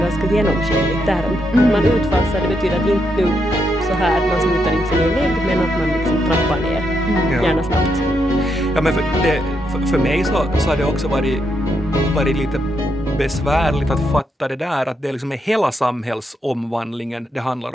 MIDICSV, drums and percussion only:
0, 0, Header, 1, 2, 480
1, 0, Start_track
1, 0, Tempo, 560748
1, 1816, Time_signature, 5, 2, 24, 8
1, 12148, End_track
2, 0, Start_track
2, 0, Title_t, "Taiko and cinematic ensemble drums"
2, 619, Note_on_c, 9, 41, 76
2, 705, Note_off_c, 9, 41, 0
2, 1098, Note_on_c, 9, 48, 77
2, 1183, Note_off_c, 9, 48, 0
2, 1337, Note_on_c, 9, 47, 64
2, 1423, Note_off_c, 9, 47, 0
2, 1577, Note_on_c, 9, 43, 84
2, 1663, Note_off_c, 9, 43, 0
2, 1821, Note_on_c, 9, 41, 93
2, 1907, Note_off_c, 9, 41, 0
2, 3016, Note_on_c, 9, 41, 75
2, 3102, Note_off_c, 9, 41, 0
2, 4218, Note_on_c, 9, 41, 94
2, 4304, Note_off_c, 9, 41, 0
2, 5420, Note_on_c, 9, 41, 75
2, 5506, Note_off_c, 9, 41, 0
2, 6620, Note_on_c, 9, 41, 100
2, 6706, Note_off_c, 9, 41, 0
2, 7819, Note_on_c, 9, 41, 72
2, 7905, Note_off_c, 9, 41, 0
2, 9022, Note_on_c, 9, 41, 88
2, 9108, Note_off_c, 9, 41, 0
2, 10218, Note_on_c, 9, 41, 72
2, 10304, Note_off_c, 9, 41, 0
2, 11416, Note_on_c, 9, 41, 42
2, 11501, Note_off_c, 9, 41, 0
2, 12148, End_track
0, 0, End_of_file